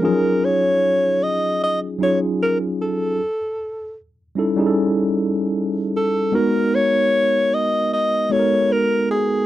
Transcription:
X:1
M:4/4
L:1/16
Q:"Swing 16ths" 1/4=76
K:Ebm
V:1 name="Alto saxophone"
B2 d4 e2 e2 d2 B2 =A2- | =A4 z8 z2 A2 | B2 d4 e2 e2 d2 B2 A2 |]
V:2 name="Tine electric piano"
[F,G,DEFA]4- [F,G,DEFA] z4 z [G,DEFA]4- [G,DEFA] z | z6 [=G,^C^D=E=A] [G,CDE_A=A]4- [G,CDE_A=A] z4 | [A,CEGB]4- [A,CEGB] z4 z [A,CEG=AB]4- [_A,CEG=AB] z |]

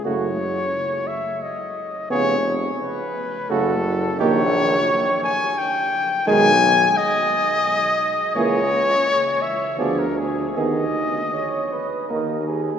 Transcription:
X:1
M:3/4
L:1/16
Q:1/4=86
K:F#dor
V:1 name="Trumpet"
c6 e2 d4 | c3 z B4 A4 | [K:G#m] c6 g2 =g4 | g4 d8 |
c6 e2 =d A _A2 | d8- d2 z2 |]
V:2 name="Flugelhorn"
F2 z8 z2 | G2 z6 F2 z2 | [K:G#m] =G2 z8 z2 | G2 z8 z2 |
G2 z6 _A2 z2 | G2 z2 c2 B2 A2 G2 |]
V:3 name="French horn"
A,2 z8 z2 | B,2 z6 A,2 z2 | [K:G#m] A,2 z8 z2 | G,2 z8 z2 |
A,2 z6 B,2 z2 | B,2 z6 A,2 z2 |]
V:4 name="Trombone" clef=bass
C,2 z8 z2 | C,2 z6 C,2 z2 | [K:G#m] D,2 z8 z2 | D,2 z8 z2 |
E,2 z6 =F,2 z2 | D,2 z6 D,2 z2 |]
V:5 name="Bass trombone" clef=bass
F,,,4 z8 | ^E,,,4 z4 F,,,4 | [K:G#m] A,,,4 z8 | B,,,4 z8 |
C,,4 z4 =D,,4 | D,,4 z4 D,,4 |]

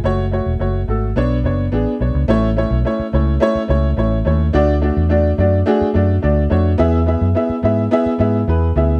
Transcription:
X:1
M:4/4
L:1/16
Q:1/4=107
K:A
V:1 name="Upright piano"
[A,Fc]2 [A,Fc]2 [A,Fc]2 [A,FA]2 [B,Dc]2 [B,Dc]2 [B,DG]2 [B,Dc]2 | [A,CEc]2 [A,CEc]2 [A,CEc]2 [A,CEc]2 [A,CEc]2 [A,CEc]2 [A,CEc]2 [A,CEc]2 | [A,DFd]2 [A,DFd]2 [A,DFd]2 [A,DFd]2 [A,DFG]2 [A,DFd]2 [A,DFd]2 [A,DFc]2 | [B,EGe]2 [B,EGe]2 [B,EGe]2 [B,EGe]2 [B,EGe]2 [B,EGe]2 [B,EGB]2 [B,EGe]2 |]
V:2 name="Fingered electric bass" clef=bass
F,,,3 E,,, F,,,2 G,,,2 B,,,2 F,,,2 A,,, z B,,, C,, | A,,,3 B,,, z2 C,,2 z2 C,,2 A,,,2 ^D,,2 | D,,3 E,,3 F,,2 z2 F,,2 D,,2 =F,,2 | E,,3 F,, z2 G,,2 z2 G,,2 E,,2 D,,2 |]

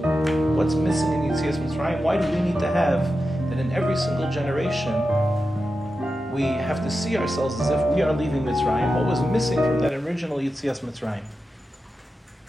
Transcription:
X:1
M:6/8
L:1/16
Q:3/8=48
K:Fmix
V:1 name="Harp"
[Bde]4 a2 g4 e2 | d6 e f g f e d | [K:Ablyd] c4 f2 =e4 c2 | d4 a2 ^f4 ^d2 |]
V:2 name="Harp"
[E,,G,B,FG]2 B,,2 D2 F2 D2 G,2 | F,,2 C,2 C2 F2 C2 _A,2 | [K:Ablyd] A,,2 A,2 [CG]2 F,,2 =A,2 [CF]2 | D,,2 =A,2 [^C^F]2 =B,,,2 ^A,2 [^DF]2 |]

